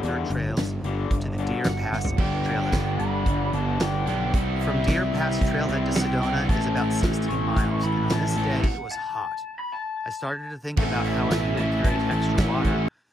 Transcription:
0.03 E2 G2 D3 G3, closed hi-hat
0.30 G1 G2 D3, closed hi-hat
0.57 G1 G2 D3, snare, closed hi-hat, tambourine
0.83 G1 G2 D3 G3, closed hi-hat
1.10 G1 G2 D3, kick, closed hi-hat
1.38 G2 D3 G3, closed hi-hat
1.64 G1 G2 D3 F#5, snare, closed hi-hat, tambourine
1.92 G1 G2 D3, snare
2.05 floor tom
2.18 G1 G2 D3 G3 B3 D4 G4 G5, kick, crash
2.45 closed hi-hat
2.72 G1, kick, snare, closed hi-hat, tambourine
2.99 G1 B5, closed hi-hat
3.26 G1, kick, closed hi-hat
3.53 G1 G2 D3 G3 B3 D4 G4 A5, closed hi-hat
3.80 G1 G2 D3 G3 B3 D4 G4 G5, snare, closed hi-hat, tambourine
4.06 B1 G2 D3 G3 B3 D4 G5, snare, closed hi-hat
4.34 C2 C3 E3 G3 C4 E4 F#5, kick, closed hi-hat
4.61 E5, closed hi-hat
4.87 C2 E5, kick, snare, closed hi-hat, tambourine
5.14 C2, closed hi-hat
5.41 C2, kick, closed hi-hat
5.68 C2 C3 E3 G3 C4 E4, closed hi-hat
5.95 C2 C3 E3 G3 C4 E4 G5, snare, closed hi-hat, tambourine
6.21 C3 G3 C4 E4, snare, closed hi-hat
6.36 F#5
6.48 A1 A2 E3 A3 C#4 E4 A5, kick, closed hi-hat
6.76 closed hi-hat
7.03 A1, kick, snare, closed hi-hat, tambourine
7.29 A1 C#6, closed hi-hat
7.56 A1, kick, closed hi-hat
7.83 A1 A2 E3 A3 C#4 E4 B5, closed hi-hat
8.10 A1 A2 E3 A3 C#4 E4 A5, snare, closed hi-hat, tambourine
8.36 A1 A2 E3 A3 C#4 E4, snare, closed hi-hat
8.63 F#5, kick, crash
8.92 A5
9.59 B5
9.72 A5
10.76 A1 A2 E3 A3 C#4 E4 A4 F#5, kick, crash
11.04 E5, closed hi-hat
11.31 A1 A2 E3 A3 C#4 E4, snare, closed hi-hat, tambourine
11.57 A1 A2 E3 A3 C#4 E4 E5, closed hi-hat
11.84 A1 A2 E3 A3 C#4 E4 A5, kick, closed hi-hat
11.98 snare
12.11 A1, closed hi-hat
12.38 A1 A2 E3 A3 C#4 E4 F#5, kick, snare, closed hi-hat, tambourine
12.64 A1 A2 E3 A3 C#4 E4, kick, closed hi-hat

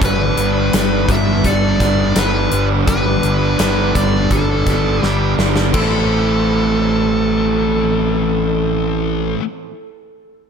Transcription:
Already playing: D4
0.00 G1 G2 D3 G3 B3 D4, kick, closed hi-hat
0.05 B4
0.36 G1 G3 B3 D4, closed hi-hat
0.72 G1 G2 D3 G3 B3 D4, snare, closed hi-hat
1.09 G1 D3 G3 D4 E5, kick, closed hi-hat
1.44 G1 G2 D3 G3 A4 D5, kick, closed hi-hat
1.80 G1 G3 B3 D4, kick, snare, closed hi-hat
2.15 G1 G2 D3 G3 B3 B4, snare, closed hi-hat
2.19 D4
2.51 G1 G3 B3 D4, closed hi-hat
2.87 G1 G2 D3 G3 B3 D4 B4, kick, closed hi-hat
3.23 G1 G3 B3 D4, closed hi-hat
3.58 G1 G2 D3 G3 B3 D4, snare, closed hi-hat
3.94 G1 G3 D4 D5, kick, closed hi-hat
3.99 D3
4.30 G1 G2 D3 G3 A4, kick, closed hi-hat
4.66 G1 G3 B3 D4, kick, snare, closed hi-hat
5.02 G1 G2 D3 G3 B3 D4 G4, snare
5.38 G1 G3 B3 D4, snare
5.56 snare
5.73 A1 A2 E3 A3 C4 E4 A4, kick, crash
5.78 A4

